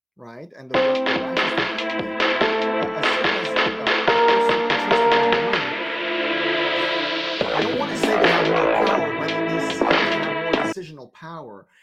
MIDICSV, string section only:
0, 0, Header, 1, 2, 480
1, 0, Start_track
1, 0, Tempo, 416667
1, 855, Time_signature, 4, 2, 24, 8
1, 12355, End_track
2, 0, Start_track
2, 0, Title_t, "String section"
2, 0, Program_c, 0, 48
2, 854, Note_on_c, 0, 45, 74
2, 854, Note_on_c, 0, 57, 69
2, 854, Note_on_c, 0, 60, 68
2, 854, Note_on_c, 0, 64, 82
2, 4656, Note_off_c, 0, 45, 0
2, 4656, Note_off_c, 0, 57, 0
2, 4656, Note_off_c, 0, 60, 0
2, 4656, Note_off_c, 0, 64, 0
2, 4694, Note_on_c, 0, 43, 76
2, 4694, Note_on_c, 0, 55, 72
2, 4694, Note_on_c, 0, 58, 71
2, 4694, Note_on_c, 0, 62, 87
2, 6595, Note_off_c, 0, 43, 0
2, 6595, Note_off_c, 0, 55, 0
2, 6595, Note_off_c, 0, 58, 0
2, 6595, Note_off_c, 0, 62, 0
2, 6615, Note_on_c, 0, 38, 82
2, 6615, Note_on_c, 0, 50, 72
2, 6615, Note_on_c, 0, 53, 75
2, 6615, Note_on_c, 0, 64, 85
2, 8516, Note_off_c, 0, 38, 0
2, 8516, Note_off_c, 0, 50, 0
2, 8516, Note_off_c, 0, 53, 0
2, 8516, Note_off_c, 0, 64, 0
2, 8533, Note_on_c, 0, 64, 86
2, 8534, Note_on_c, 0, 52, 81
2, 8534, Note_on_c, 0, 57, 71
2, 12355, Note_off_c, 0, 52, 0
2, 12355, Note_off_c, 0, 57, 0
2, 12355, Note_off_c, 0, 64, 0
2, 12355, End_track
0, 0, End_of_file